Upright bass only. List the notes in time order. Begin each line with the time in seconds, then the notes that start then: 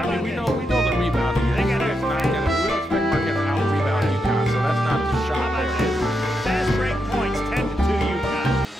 Already playing: F2
0.69 A#1
1.35 C2
2.46 E2
3.12 G2
4.24 A#2
4.90 D2
6.01 A1
6.45 A1
6.67 G1
7.78 D2
8.45 C2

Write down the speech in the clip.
I mean we this? know we know the rebounding is, is not going to be. We don't expect Marquette to out rebound. UConn, so that's not a shock How about there. this? Fast break points 10 to 2 UConn.